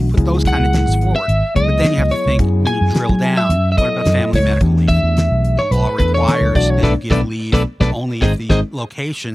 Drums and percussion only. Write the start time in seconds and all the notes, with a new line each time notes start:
0.18 kick, closed hi-hat
0.33 snare
0.45 kick, snare, closed hi-hat
0.73 snare, closed hi-hat
1.01 closed hi-hat
1.29 closed hi-hat
1.56 kick, closed hi-hat
1.84 snare, closed hi-hat
2.11 closed hi-hat
2.39 kick, closed hi-hat
2.67 closed hi-hat
2.95 snare, closed hi-hat
3.09 kick
3.22 closed hi-hat
3.50 closed hi-hat
3.78 kick, closed hi-hat
4.05 snare, closed hi-hat
4.33 kick, open hi-hat
4.61 kick, closed hi-hat
4.77 snare
4.89 kick, closed hi-hat
5.17 snare, closed hi-hat
5.44 closed hi-hat
5.72 closed hi-hat
6.00 kick, closed hi-hat
6.16 snare
6.28 snare, closed hi-hat
6.55 kick, closed hi-hat
6.83 kick, snare
7.11 kick, snare
7.53 kick, snare
7.81 kick, snare
8.22 kick, snare
8.50 kick, snare